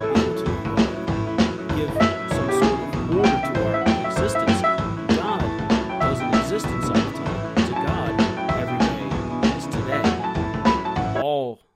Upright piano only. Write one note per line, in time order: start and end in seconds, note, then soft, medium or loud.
0.02 0.13 A4 medium
0.09 0.12 G#4 medium
0.14 0.45 A4 loud
1.96 1.98 D#5 medium
2.00 2.30 E5 loud
2.31 2.49 C#5 medium
2.49 2.55 G4 medium
2.56 2.59 G4 medium
2.61 2.92 G#4 loud
3.19 3.22 F#5 medium
3.23 3.42 G5 loud
3.43 3.55 E5 medium
3.55 3.73 C5 loud
3.74 3.85 E5 medium
3.81 3.84 F#5 medium
3.86 4.04 G5 loud
4.04 4.16 E5 medium
4.16 4.35 C5 loud
4.35 4.47 E5 loud
4.47 4.65 G5 medium
4.64 4.77 E5 loud
5.23 5.25 G#5 medium
5.28 5.88 A5 medium
5.89 6.01 G5 medium
6.00 6.20 E5 loud
6.20 6.32 G5 medium
6.33 7.23 E5 loud
7.72 7.74 G#5 medium
7.72 8.36 A5 loud
8.37 8.49 G5 medium
8.48 8.67 E5 medium
8.68 8.80 G5 medium
8.79 9.70 G#5 loud
9.92 10.03 E5 medium
10.04 10.22 F#5 medium
10.19 10.21 G#5 medium
10.24 10.65 A5 medium
10.66 10.84 B5 loud
10.85 10.96 A5 medium
10.96 11.14 F#5 loud
11.15 11.22 E4 medium
11.15 11.22 C#5 medium